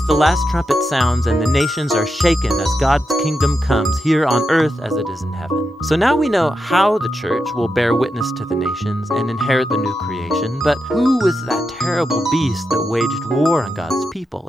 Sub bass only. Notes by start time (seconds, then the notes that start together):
Already playing: B1
0.26 B1
1.00 D#2
1.45 D#2
2.20 B1
2.65 B1
3.40 C#2
3.85 C#2